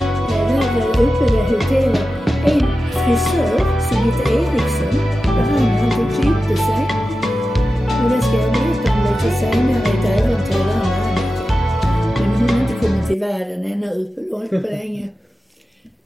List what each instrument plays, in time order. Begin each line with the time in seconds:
Already playing: fingered electric bass F#1, nylon-string guitar F#2 E3 B3 C#4, string machine B4 E5 F#5 C#6
0.00 clean electric guitar F#4
0.15 shaker
0.27 fingered electric bass F#1, nylon-string guitar F#2 E3 B3 C#4, clean electric guitar E4, closed hi-hat, shaker
0.47 nylon-string guitar E3 B3 C#4, shaker
0.57 nylon-string guitar F#2, clean electric guitar G4, cross-stick, closed hi-hat, shaker
0.62 nylon-string guitar E3 B3 C#4, clean electric guitar F#4
0.80 shaker
0.94 fingered electric bass E1, nylon-string guitar F#2 E3 B3 C#4, clean electric guitar B4, kick, closed hi-hat, shaker
1.14 shaker
1.28 kick, closed hi-hat, shaker
1.47 nylon-string guitar E3 B3 C#4, shaker
1.60 fingered electric bass F#1, nylon-string guitar F#2 E3 B3 C#4, cross-stick, closed hi-hat, shaker
1.80 nylon-string guitar E3 B3 C#4, shaker
1.94 nylon-string guitar F#2 E3 B3 C#4, snare
2.26 fingered electric bass D#1, nylon-string guitar F#2 E3 B3 C#4, snare
2.46 nylon-string guitar E3 B3 C#4, snare
2.59 fingered electric bass E1, nylon-string guitar E3 B3 D4 G4, clean electric guitar G4, string machine B4 D5 D6, kick, crash
2.79 shaker
2.92 fingered electric bass E1, nylon-string guitar E3 B3 D4 G4, clean electric guitar F#4, closed hi-hat, shaker
3.12 nylon-string guitar B3 D4 G4, shaker
3.26 nylon-string guitar E3 B3 D4, cross-stick, closed hi-hat, shaker
3.46 shaker
3.59 fingered electric bass E1, nylon-string guitar E3 B3 D4, clean electric guitar G4, kick, cross-stick, closed hi-hat, shaker
3.63 nylon-string guitar G4
3.79 shaker
3.92 fingered electric bass B1, clean electric guitar B4, closed hi-hat, shaker
4.12 nylon-string guitar B3 D4 G4, shaker
4.25 fingered electric bass C#2, nylon-string guitar E3 B3 D4, cross-stick, closed hi-hat, shaker
4.29 nylon-string guitar G4
4.45 nylon-string guitar B3 D4 G4, clean electric guitar A4, shaker
4.58 fingered electric bass D2, nylon-string guitar E3 B3 D4 G4, clean electric guitar B4, cross-stick, closed hi-hat, shaker
4.79 shaker
4.91 fingered electric bass G#1, nylon-string guitar E3 B3 D4 G4, closed hi-hat, shaker
5.10 nylon-string guitar B3 D4 G4, shaker
5.23 fingered electric bass A1, nylon-string guitar A2 G3 D4 E4, string machine A4, kick, closed hi-hat, shaker
5.27 clean electric guitar G4
5.44 shaker
5.56 fingered electric bass A1, nylon-string guitar A2 G3 D4 E4, closed hi-hat, shaker
5.60 clean electric guitar F#4
5.76 nylon-string guitar G3 D4 E4, shaker
5.90 nylon-string guitar A2 G3 D4 E4, cross-stick, closed hi-hat, shaker
6.10 shaker
6.22 fingered electric bass G1, nylon-string guitar A2 G3 D4 E4, clean electric guitar G4, kick, closed hi-hat, shaker
6.42 shaker
6.56 clean electric guitar A4, closed hi-hat, shaker
6.75 nylon-string guitar G3 D4 E4, shaker
6.88 nylon-string guitar A2 G3 D4 E4, cross-stick, closed hi-hat, shaker
7.08 nylon-string guitar G3 D4 E4, shaker
7.22 nylon-string guitar A2 G3 D4 E4, clean electric guitar B4, cross-stick, closed hi-hat, shaker
7.42 shaker
7.55 fingered electric bass B1, nylon-string guitar B2 F#3 A3 D4, string machine B4 F#5 A5, kick, closed hi-hat, shaker
7.75 nylon-string guitar F#3 A3 D4, shaker
7.88 nylon-string guitar B2 F#3 A3 D4, clean electric guitar A4, closed hi-hat, shaker
8.09 shaker
8.21 fingered electric bass B1, nylon-string guitar B2 F#3 A3 D4, clean electric guitar C#5, closed hi-hat, shaker
8.40 nylon-string guitar F#3 A3 D4, shaker
8.54 nylon-string guitar B2 F#3 A3 D4, clean electric guitar B4, cross-stick, closed hi-hat, shaker
8.74 shaker
8.86 fingered electric bass B1, nylon-string guitar B2 F#3 A3 D4, clean electric guitar A4, kick, cross-stick, closed hi-hat, shaker
9.06 shaker
9.19 fingered electric bass F#1, clean electric guitar F#4, closed hi-hat, shaker
9.39 nylon-string guitar A3 D4, shaker
9.43 nylon-string guitar F#3
9.52 fingered electric bass F#1, nylon-string guitar B2 F#3 A3 D4, cross-stick, closed hi-hat, shaker
9.71 nylon-string guitar F#3 A3 D4, shaker
9.85 fingered electric bass A1, nylon-string guitar B2 F#3 A3 D4, cross-stick, closed hi-hat, shaker
10.05 shaker
10.17 fingered electric bass F#1, nylon-string guitar F#2 E3 B3 C#4, string machine E5 C#6, kick, closed hi-hat, shaker
10.37 nylon-string guitar E3 B3 C#4, shaker
10.51 fingered electric bass F#1, nylon-string guitar F#2 E3 B3 C#4, clean electric guitar G4, closed hi-hat, shaker
10.71 shaker
10.83 fingered electric bass F#1, nylon-string guitar F#2 E3 B3 C#4, clean electric guitar F#4, closed hi-hat, shaker
11.03 nylon-string guitar E3 B3 C#4, shaker
11.16 nylon-string guitar F#2 E3 B3 C#4, cross-stick, closed hi-hat, shaker
11.36 shaker
11.48 fingered electric bass E1, nylon-string guitar F#2 E3 B3 C#4, clean electric guitar A4, kick, closed hi-hat, shaker
11.69 shaker
11.82 fingered electric bass A1, nylon-string guitar A2 G3 C#4 E4, string machine A4 G5, kick, closed hi-hat, shaker
12.02 nylon-string guitar C#4 E4, shaker
12.06 nylon-string guitar G3
12.15 fingered electric bass B1, nylon-string guitar A2 G3 C#4 E4, cross-stick, closed hi-hat, shaker
12.35 nylon-string guitar G3 C#4 E4, shaker
12.48 nylon-string guitar A2 G3 C#4 E4, cross-stick, closed hi-hat, shaker
12.68 shaker
12.82 fingered electric bass D#1, nylon-string guitar A2 G3 C#4 E4, closed hi-hat, shaker
13.02 nylon-string guitar G3 C#4 E4, shaker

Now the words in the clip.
eh, där uppe vid hotellet, en frisör som hette Eriksson, där Jaha. Ragnar alltid klippte sig. Och det ska jag berätta om lite senare, ett äventyr där med Annika. Men hon har inte kommit till världen ännu på på länge.